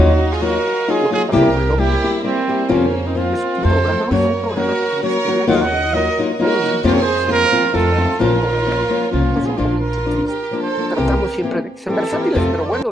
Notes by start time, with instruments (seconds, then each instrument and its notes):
Already playing: nylon-string guitar D#3 F#3 A#3 D#4 F4, violin section D#4 D#5 F5, trumpet F#4
0.00 upright bass D#2, violin section F#4
0.32 violin section F4, trumpet G#4
0.41 nylon-string guitar F#3 A#3 D#4 F4, violin section F#4, trumpet A#4
0.88 nylon-string guitar F#3 A#3 D#4 F4, violin section F4, trumpet G#4
1.10 nylon-string guitar F#3 A#3 D#4 F4, violin section F4, trumpet G#4
1.32 upright bass C2, nylon-string guitar C3 G3 A#3 E4 G4, violin section G4 C5, trumpet A#4
1.37 violin section A#3 E4
1.78 nylon-string guitar G3 A#3 E4 G4, violin section E4, trumpet G4
2.03 nylon-string guitar G3 A#3 E4 G4
2.24 nylon-string guitar G3 A#3 E4 G4, violin section G3, trumpet C4
2.48 nylon-string guitar G3 A#3 E4 G4
2.69 nylon-string guitar F2 C3 F3 A#3 C4 F4, upright bass F2, violin section A#3 F4, trumpet C#4
3.07 violin section C4, trumpet D#4
3.15 nylon-string guitar F3 A#3 C4 F4, violin section C4, trumpet F4
3.61 upright bass F2, nylon-string guitar F3 A3 C4 F4, violin section A3 A4, trumpet C5
3.87 nylon-string guitar F3 A3 C4 F4
4.10 upright bass F#2, nylon-string guitar F#3 A#3 C#4 F#4, violin section A#3 F#4 A#4 C#5, trumpet C#5
4.49 violin section G#4, trumpet C5
4.55 nylon-string guitar F#3 A#3 C#4 F#4, violin section F#4, trumpet A#4
5.02 nylon-string guitar F#3 A#3 C#4 F#4, violin section A#4, trumpet C#5
5.26 nylon-string guitar F#3 A#3 C#4 F#4
5.45 nylon-string guitar D#3 F#3 A#3 D#4 F4, violin section D#4 F#4 D#5, trumpet F#5
5.49 upright bass D#2, violin section D#5
5.54 violin section C#5, trumpet F5
5.62 violin section D#5, trumpet F#5
5.93 nylon-string guitar F#3 A#3 D#4 F4, violin section A#4, trumpet D#5
6.18 nylon-string guitar F#3 A#3 D#4 F4
6.39 nylon-string guitar F#3 A#3 D#4 F4, trumpet A#4
6.43 violin section F#4
6.62 nylon-string guitar F#3 A#3 D#4 F4
6.83 nylon-string guitar F2 C3 F3 A#3 C4 F4, upright bass F2, violin section A#3 F4 C5
6.88 violin section A#4, trumpet C5 C#5
6.99 violin section G#4, trumpet C5
7.28 nylon-string guitar F3 A#3 C4 F4, violin section F4, trumpet A#4
7.52 nylon-string guitar F3 A#3 C4 F4
7.73 upright bass F2, nylon-string guitar F3 A3 C4 F4, violin section F4, trumpet A4
7.79 violin section A3
7.96 nylon-string guitar F3 A3 C4 F4
8.19 upright bass A#1, nylon-string guitar A#2 F3 A#3 C#4 F4, violin section A#3 F4 C#5, trumpet A#4
8.66 nylon-string guitar F3 A#3 C#4 F4
8.89 nylon-string guitar F3 A#3 C#4 F4
9.11 upright bass C2, nylon-string guitar F3 A#3 C#4 F4, violin section C#4, trumpet F4
9.35 upright bass A#1, nylon-string guitar F3 A#3 C#4 F4
9.46 violin section F4, trumpet G#4
9.55 nylon-string guitar A#2 F3 A#3 D4 F4, violin section D4, trumpet F4
9.60 upright bass A#1
9.80 violin section F4, trumpet A#4
10.05 nylon-string guitar F3 A#3 D4 F4
10.27 violin section G4, trumpet A#4
10.51 nylon-string guitar F3 A#3 D4 F4
10.60 violin section A4, trumpet C5
10.77 nylon-string guitar F3 A#3 D4 F4
10.95 upright bass C2, nylon-string guitar C3 E3 A#3 C4, violin section G4, trumpet A#4
10.99 nylon-string guitar G4
11.42 nylon-string guitar E3 A#3 C4 G4
11.87 nylon-string guitar E3 A#3 C4 G4, violin section E4, trumpet A4
12.12 nylon-string guitar E3 A#3 C4 G4
12.22 violin section G4, trumpet A#4
12.34 nylon-string guitar F2 C3 F3 A3 C4 F4, upright bass F2, violin section F4, trumpet A4
12.60 violin section A4, trumpet C5
12.65 violin section A#4, trumpet D5
12.71 violin section A4, trumpet C5
12.79 nylon-string guitar F3